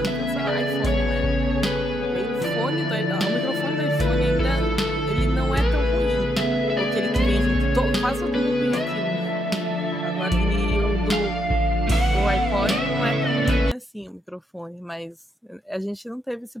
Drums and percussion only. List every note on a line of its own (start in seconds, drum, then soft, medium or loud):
0.05 snare medium
0.05 closed hi-hat medium
0.84 kick medium
0.84 closed hi-hat medium
1.23 kick medium
1.63 snare loud
1.63 closed hi-hat medium
2.42 closed hi-hat medium
3.21 snare medium
3.21 closed hi-hat medium
4.00 kick medium
4.00 closed hi-hat medium
4.39 kick medium
4.78 snare loud
4.78 closed hi-hat medium
5.18 kick medium
5.57 kick loud
5.57 closed hi-hat medium
6.37 snare loud
6.37 closed hi-hat medium
7.16 kick medium
7.16 closed hi-hat medium
7.55 kick medium
7.94 snare loud
7.94 closed hi-hat medium
8.73 closed hi-hat medium
9.52 snare loud
9.52 closed hi-hat medium
10.31 kick medium
10.31 closed hi-hat medium
10.71 kick medium
11.10 snare loud
11.10 closed hi-hat medium
11.50 kick medium
11.89 kick loud
11.89 closed hi-hat medium
11.89 crash medium
12.69 snare loud
12.69 closed hi-hat medium
12.69 tambourine medium
13.48 kick medium
13.48 closed hi-hat medium